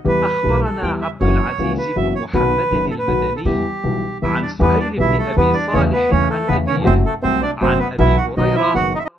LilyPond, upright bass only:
\new Staff \with { instrumentName = "Upright bass" } { \clef bass \time 3/4 \key e \minor \tempo 4 = 159 e,8 r8 b,,8 r8 e,8 r8 | fis,,8 r8 cis,8 r8 fis,,8 r8 | b,,8 r8 fis,,8 r8 b,,8 r8 | e,8 r8 b,,8 r8 e,8 r8 |
e,8 r8 b,,8 r8 e,8 r8 | e,8 r8 e,8 r8 e,8 r8 | fis,,8 r8 c,8 r8 fis,,8 r8 | b,,8 r8 b,,8 r8 fis,,8 r8 | }